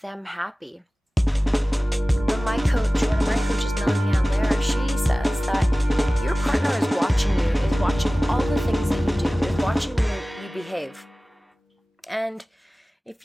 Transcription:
1.17 G1 G3 D4 F4 A#4, kick, closed hi-hat
1.27 snare
1.35 closed hi-hat
1.46 snare
1.54 snare, closed hi-hat
1.72 snare, closed hi-hat
1.92 closed hi-hat
2.09 kick, closed hi-hat
2.28 snare, closed hi-hat
2.46 closed hi-hat
2.57 snare
2.65 G1 G3 D4 F4 A#4, kick, closed hi-hat
2.75 snare
2.84 closed hi-hat
2.94 snare
3.02 snare, closed hi-hat
3.12 kick
3.20 snare, closed hi-hat
3.25 snare, closed hi-hat
3.31 snare, closed hi-hat
3.36 snare, closed hi-hat, open hi-hat
3.50 snare
3.58 closed hi-hat
3.77 closed hi-hat
3.87 G2, snare
3.95 closed hi-hat
4.13 G1 G3 D4 F4 A#4, kick, closed hi-hat
4.24 snare
4.32 closed hi-hat
4.43 snare
4.51 snare, closed hi-hat
4.69 snare, closed hi-hat
4.88 closed hi-hat
5.06 kick, closed hi-hat
5.24 snare, closed hi-hat
5.43 closed hi-hat
5.53 snare
5.62 G1 G3 D4 F4 A#4, kick, closed hi-hat
5.72 snare
5.80 closed hi-hat
5.90 snare
5.99 snare, closed hi-hat
6.08 kick
6.16 closed hi-hat
6.28 closed hi-hat
6.35 open hi-hat
6.46 snare
6.54 G2, snare, closed hi-hat
6.64 snare, closed hi-hat
6.68 snare, closed hi-hat
6.73 closed hi-hat
6.82 snare
6.91 snare, closed hi-hat
7.02 snare, closed hi-hat
7.10 G1 G3 D4 F4 A#4, kick, crash
7.28 floor tom
7.38 snare
7.45 floor tom
7.54 snare
7.63 floor tom
7.71 snare
7.80 floor tom
7.88 snare
7.97 floor tom
8.05 snare
8.14 floor tom
8.22 snare
8.31 floor tom
8.39 snare
8.48 floor tom
8.56 snare
8.65 floor tom
8.73 snare
8.82 floor tom
8.90 snare
8.99 floor tom
9.08 snare
9.16 floor tom
9.25 snare
9.32 floor tom
9.42 snare
9.50 floor tom
9.59 snare
9.67 floor tom
9.75 snare
9.98 kick, crash

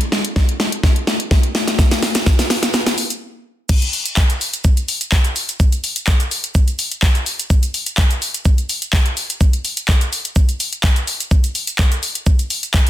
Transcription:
0.01 closed hi-hat
0.12 snare
0.25 closed hi-hat
0.36 kick, snare
0.49 closed hi-hat
0.60 snare
0.72 closed hi-hat
0.83 kick, snare
0.96 closed hi-hat
1.07 snare
1.20 closed hi-hat
1.31 kick, snare
1.43 closed hi-hat
1.55 snare
1.68 snare, closed hi-hat
1.79 kick, snare, shaker
1.91 snare, closed hi-hat, shaker
2.03 snare, open hi-hat, shaker
2.15 snare, closed hi-hat, shaker
2.26 kick, snare, shaker
2.39 snare, closed hi-hat, shaker
2.50 snare, open hi-hat, shaker
2.63 snare, closed hi-hat, shaker
2.74 snare, shaker
2.87 snare, closed hi-hat, shaker
2.98 open hi-hat, shaker
3.10 closed hi-hat, shaker
3.69 kick, crash, shaker
3.82 closed hi-hat, shaker
3.93 open hi-hat, shaker
4.06 closed hi-hat, shaker
4.17 kick, clap, shaker
4.30 closed hi-hat, shaker
4.41 open hi-hat, shaker
4.54 closed hi-hat, shaker
4.64 kick, shaker
4.77 closed hi-hat, shaker
4.88 open hi-hat, shaker
5.01 closed hi-hat, shaker
5.12 kick, clap, shaker
5.25 closed hi-hat, shaker
5.36 open hi-hat, shaker
5.49 closed hi-hat, shaker
5.60 kick, shaker
5.72 closed hi-hat, shaker
5.84 open hi-hat, shaker
5.96 closed hi-hat, shaker
6.07 kick, clap, shaker
6.20 closed hi-hat, shaker
6.31 open hi-hat, shaker
6.44 closed hi-hat, shaker
6.55 kick, shaker
6.68 closed hi-hat, shaker
6.79 open hi-hat, shaker
6.92 closed hi-hat, shaker
7.03 kick, clap, shaker
7.15 closed hi-hat, shaker
7.26 open hi-hat, shaker
7.40 closed hi-hat, shaker
7.50 kick, shaker
7.63 closed hi-hat, shaker
7.74 open hi-hat, shaker
7.86 closed hi-hat, shaker
7.98 kick, clap, shaker
8.11 closed hi-hat, shaker
8.22 open hi-hat, shaker
8.34 closed hi-hat, shaker
8.45 kick, shaker
8.58 closed hi-hat, shaker
8.69 open hi-hat, shaker
8.82 closed hi-hat, shaker
8.93 kick, clap, shaker
9.06 closed hi-hat, shaker
9.17 open hi-hat, shaker
9.30 closed hi-hat, shaker
9.41 kick, shaker
9.53 closed hi-hat, shaker
9.65 open hi-hat, shaker
9.77 closed hi-hat, shaker
9.88 kick, clap, shaker
10.01 closed hi-hat, shaker
10.13 open hi-hat, shaker
10.25 closed hi-hat, shaker
10.36 kick, shaker
10.49 closed hi-hat, shaker
10.60 open hi-hat, shaker
10.73 closed hi-hat, shaker
10.84 kick, clap, shaker
10.96 closed hi-hat, shaker
11.07 open hi-hat, shaker
11.20 closed hi-hat, shaker
11.31 kick, shaker
11.44 closed hi-hat, shaker
11.55 open hi-hat, shaker
11.67 closed hi-hat, shaker
11.79 kick, clap, shaker
11.92 closed hi-hat, shaker
12.03 open hi-hat, shaker
12.15 closed hi-hat, shaker
12.26 kick, shaker
12.39 closed hi-hat, shaker
12.50 open hi-hat, shaker
12.63 closed hi-hat, shaker
12.74 kick, clap, shaker

